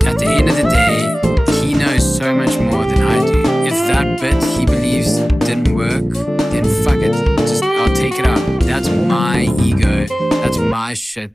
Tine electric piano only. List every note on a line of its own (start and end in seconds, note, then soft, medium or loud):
0.24 0.53 E3 medium
0.24 0.53 A3 medium
0.24 0.53 D4 medium
0.24 0.53 G4 medium
0.24 0.54 A4 loud
0.63 0.81 E3 medium
0.63 0.81 A3 medium
0.63 0.82 D4 medium
0.63 0.82 G4 medium
0.63 0.82 C5 medium
0.86 1.14 E3 medium
0.86 1.15 A3 medium
0.86 1.15 D4 medium
0.86 1.16 G4 medium
0.86 1.16 D5 medium
1.22 1.33 E3 medium
1.22 1.33 A3 medium
1.22 1.34 D4 medium
1.22 1.34 G4 loud
1.22 1.34 A4 loud
1.35 1.42 G4 soft
1.35 1.43 A4 soft
1.97 2.16 E3 medium
1.97 2.16 A3 medium
1.97 2.17 D4 loud
1.97 2.17 G4 medium
1.97 2.17 C5 loud
2.24 2.30 D5 soft
2.35 2.62 E3 medium
2.35 2.62 A3 medium
2.35 2.63 D4 medium
2.35 2.63 G4 medium
2.35 2.63 D5 medium
2.96 3.06 E3 medium
2.96 3.06 A3 medium
2.96 3.06 D4 medium
2.96 3.06 G4 medium
2.96 3.07 C5 medium
3.08 3.71 E3 medium
3.08 3.72 A3 medium
3.08 3.72 D4 medium
3.08 3.72 G4 medium
3.08 3.72 A4 medium
3.92 4.12 E3 medium
3.92 4.12 A3 medium
3.92 4.13 D4 medium
3.92 4.13 G4 medium
3.92 4.13 C5 loud
4.19 4.25 A4 soft
4.31 4.59 E3 medium
4.31 4.59 A3 medium
4.31 4.59 D4 medium
4.31 4.59 G4 medium
4.31 4.59 C5 medium
4.92 5.02 E3 medium
4.92 5.02 A3 medium
4.92 5.02 D4 medium
4.92 5.02 G4 medium
4.92 5.03 A4 medium
5.04 5.65 E3 medium
5.04 5.66 A3 medium
5.04 5.66 D4 medium
5.04 5.66 G4 medium
5.04 5.66 D5 medium
5.65 6.05 D3 medium
5.65 6.06 G3 medium
5.65 6.06 C4 medium
5.65 6.06 F4 medium
5.65 6.06 A4 medium
6.16 6.22 A4 soft
6.27 6.55 D3 medium
6.27 6.55 G3 medium
6.27 6.55 C4 medium
6.27 6.55 F4 medium
6.27 6.55 A4 medium
6.88 6.98 D3 medium
6.88 6.98 G3 medium
6.88 6.98 C4 medium
6.88 6.99 F4 medium
6.88 6.99 A4 medium
7.01 7.65 D3 medium
7.01 7.65 G3 medium
7.01 7.65 C4 medium
7.01 7.65 F4 medium
7.01 7.65 A4 medium
7.86 8.05 E3 medium
7.86 8.05 A3 medium
7.86 8.05 D4 medium
7.86 8.05 G4 medium
7.86 8.06 C5 loud
8.10 8.17 G4 soft
8.24 8.51 E3 medium
8.24 8.51 A3 medium
8.24 8.52 D4 medium
8.24 8.52 G4 medium
8.24 8.52 A4 medium
8.84 8.94 D3 medium
8.84 8.95 G3 medium
8.84 8.95 C4 medium
8.84 8.95 F4 medium
8.84 8.95 A#4 medium
8.98 9.61 D3 medium
8.98 9.62 G3 medium
8.98 9.62 C4 medium
8.98 9.62 F4 medium
8.98 9.62 C5 medium
9.82 10.02 E3 loud
9.82 10.02 A3 medium
9.82 10.01 D4 medium
9.82 10.02 G4 loud
9.82 10.02 C5 loud
10.08 10.14 A4 soft
10.19 10.47 E3 medium
10.19 10.48 A3 medium
10.19 10.48 D4 medium
10.19 10.48 G4 medium
10.19 10.48 C5 medium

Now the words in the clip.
At the end of the day, he knows so much more than I do. If that bit he believes didn't work, then mm-hmm. fuck it. Just I'll take it out. That's my ego. That's my shit.